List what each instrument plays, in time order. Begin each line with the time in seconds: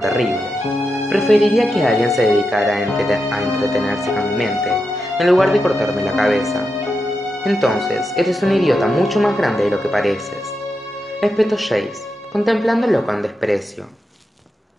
Already playing: grand piano C#2 C#4 A4, violin section F5
0.09 grand piano F#4
0.35 violin section F#5
0.61 grand piano C#3, violin section G#5
1.19 grand piano C#4
1.71 grand piano A4, violin section F#5
2.30 grand piano F#4
2.56 violin section F5
2.85 grand piano C#2, violin section D#5
3.45 grand piano C4
4.04 grand piano G#4, violin section F#5
4.70 grand piano F#4
5.01 violin section F5
5.35 grand piano C#2, violin section D#5
6.12 grand piano C4
6.84 grand piano G#4, violin section F#5
7.68 grand piano F#4
8.43 grand piano C#2, violin section C#5
8.52 grand piano C#3
8.60 grand piano C#4
8.66 grand piano F4
8.73 grand piano G#4
8.80 grand piano F5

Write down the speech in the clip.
terrible. Preferiría que alguien se dedicara a, entretenerse con mi mente, en lugar de cortarme la cabeza. Entonces, eres un idiota mucho más grande de lo que pareces. Espetó Jace, contemplándolo con desprecio.